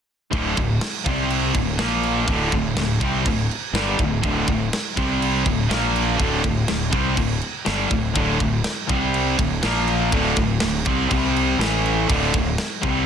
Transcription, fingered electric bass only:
0.33 D1
0.58 D1
1.06 C2
1.55 D1
1.80 A#1
2.28 D1
2.52 D1
2.76 D1
3.01 C2
3.26 D1
3.73 G1
3.99 D1
4.24 D1
4.48 D1
4.97 C2
5.46 D1
5.70 A#1
6.20 D1
6.44 D1
6.69 D1
6.93 C2
7.17 D1
7.67 G1
7.91 D1
8.16 D1
8.41 D1
8.89 C2
9.39 D1
9.64 A#1
10.12 D1
10.37 D1
10.62 D1
10.86 C2
11.11 C2
11.59 A1
12.09 D1
12.35 D1
12.84 C2

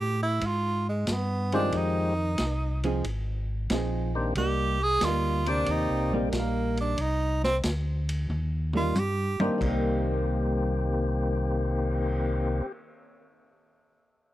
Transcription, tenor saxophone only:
Already playing: G4
0.23 E4
0.46 F4
0.89 G#3
1.12 B3
1.55 D4
1.77 D#4
4.38 G4
4.83 G#4
5.04 F4
5.49 D4
5.71 D#4
6.15 G3
6.39 A#3
6.81 D4
7.01 D#4
7.44 C4
8.77 F4
8.99 G4

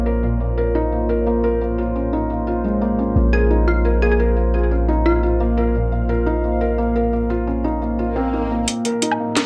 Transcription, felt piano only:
Already playing: A#3 C#4 D#4 F4 A#4
0.06 A#4
0.23 A#2
0.40 A#3
0.58 A#4
0.75 D#4
0.92 A#3
1.09 A#4
1.26 A#3
1.44 A#4
1.61 A#3
1.78 F4
1.96 C#4
2.13 D#4
2.30 A#3
2.47 F4
2.64 G#3
2.81 A#3
2.99 C#4
3.16 A#3
3.33 A#4
3.51 D#4
3.68 A#3
3.85 A#4
4.02 A#3
4.19 A#4
4.37 A#3
4.54 F4
4.71 C#4
4.88 D#4
5.06 A#3
5.23 F4
5.40 A#3
5.57 A#4
5.75 A#2
5.92 A#3
6.09 A#4
6.26 D#4
6.44 A#3
6.61 A#4
6.78 A#3
6.96 A#4
7.13 A#3
7.30 F4
7.47 C#4
7.64 D#4
7.82 A#3
7.99 F4
8.16 C4
8.33 D#4
8.51 A#3
8.68 A#3
8.85 A#4
9.02 D#4
9.20 A#3
9.37 A#4

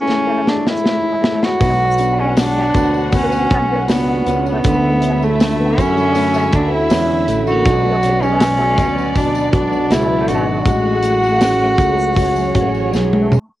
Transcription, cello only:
Already playing: C#4
0.49 D4
0.67 E4
1.45 F#4
2.21 C#4
2.39 D4
3.15 C#4
3.91 B3
4.48 B3
5.24 A3
5.79 C#4
6.55 D4
6.74 E4
7.48 F#4
8.23 C#4
9.17 D4
9.54 D4
9.92 E4
10.30 F#4
12.96 F#3
13.35 G#3

